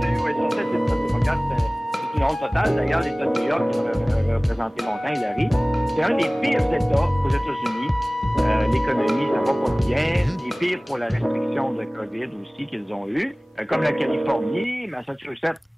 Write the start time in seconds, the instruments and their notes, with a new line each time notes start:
Already playing: upright bass B1, upright piano A#2 C#4 D#4 B4, flute A#5
0.03 cross-stick
0.15 closed hi-hat, shaker
0.35 upright piano A#3 C#4 D#4 B4
0.48 flute A#5, closed hi-hat, shaker
0.52 flute B5, cross-stick
0.71 upright piano A#2 C#4 D#4 B4
0.88 kick, closed hi-hat, shaker
1.08 upright bass A#1, closed hi-hat, shaker
1.22 upright bass F#1, flute A#5, kick, closed hi-hat, shaker
1.58 kick, closed hi-hat, shaker
1.93 cross-stick, closed hi-hat, shaker
2.17 kick
2.29 flute G#5, closed hi-hat, shaker
2.52 upright bass A#1, flute F#5
2.63 upright bass B1, upright piano A#3 C#4 D#4 G#4, closed hi-hat, shaker
2.88 cross-stick
3.00 closed hi-hat, shaker
3.22 upright piano A#3 C#4 D#4 B4
3.35 cross-stick, closed hi-hat, shaker
3.57 upright piano A#2 C#4 D#4 B4
3.73 closed hi-hat, shaker
3.94 upright bass A#1, closed hi-hat, shaker
4.07 upright bass F#1, kick, closed hi-hat, shaker
4.44 kick, closed hi-hat, shaker
4.79 flute F#5, cross-stick, closed hi-hat, shaker
5.15 closed hi-hat, shaker
5.38 upright bass A#1
5.50 upright bass B1, upright piano A#2 C#4 D#4 B4, flute A#5, kick, closed hi-hat, shaker
5.74 cross-stick
5.87 closed hi-hat, shaker
6.07 upright piano A#3 C#4 D#4 C#5, flute G#5
6.22 flute F#5, cross-stick, closed hi-hat, shaker
6.44 upright piano A#2 C#4 D#4
6.48 upright piano A#4
6.54 upright piano B4
6.59 kick, closed hi-hat, shaker
6.80 upright bass A#1, closed hi-hat, shaker
6.94 upright bass F#1, flute B5, kick, closed hi-hat, shaker
7.30 kick, closed hi-hat, shaker
7.65 cross-stick, closed hi-hat, shaker
7.89 kick
8.02 closed hi-hat, shaker
8.23 upright bass A#1
8.35 upright bass B1, upright piano A#2 C#4 D#4 B4, closed hi-hat, shaker
8.61 cross-stick
8.72 kick, shaker
8.76 closed hi-hat
8.94 upright piano A#3 C#4 D#4 G#4
9.07 cross-stick, closed hi-hat, shaker
9.29 upright piano A#3 C#4 D#4 F#4
9.39 upright piano G#4
9.45 closed hi-hat, shaker
9.66 upright bass A#1, closed hi-hat, shaker
9.79 upright bass F#1, kick, closed hi-hat, shaker
10.16 kick, closed hi-hat, shaker
10.39 closed hi-hat
10.51 cross-stick, closed hi-hat, shaker
10.87 closed hi-hat, shaker
11.10 upright bass A#1, closed hi-hat
11.21 upright piano A#2 C#4 D#4
11.25 upright piano B4
13.71 upright piano A#3 C#4 D#4
13.75 upright piano B4
14.06 upright piano A#3 C#4 D#4 A#4